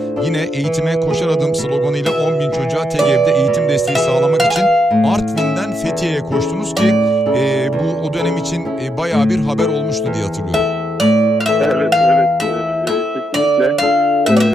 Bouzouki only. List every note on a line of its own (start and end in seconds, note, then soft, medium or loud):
0.00 0.60 C5 medium
2.06 2.97 E5 medium
2.99 3.83 D5 medium
3.87 3.95 F5 medium
3.95 4.39 E5 medium
4.40 4.49 F5 loud
4.50 4.55 G#5 medium
4.56 5.37 F5 loud
5.38 6.27 E5 medium
6.77 8.61 D5 loud
10.54 10.97 E5 medium
11.00 11.40 D5 loud
11.40 11.45 F5 medium
11.46 11.90 E5 loud
11.92 12.40 F5 loud
12.40 12.84 E5 loud
12.87 13.34 E5 medium
13.34 13.78 D5 loud
13.78 14.23 F5 medium
14.26 14.34 E5 medium
14.37 14.40 D5 medium
14.37 14.53 E5 medium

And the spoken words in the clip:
yine eğitime koşar adım sloganıyla 10 bin çocuğa TEGEV'de eğitim desteği sağlamak için Artvin'den Fethiye'ye koştunuz ki e, bu o dönem için e, bayağı bir haber olmuştu diye hatırlıyorum. Evet evet e, kesinlikle E,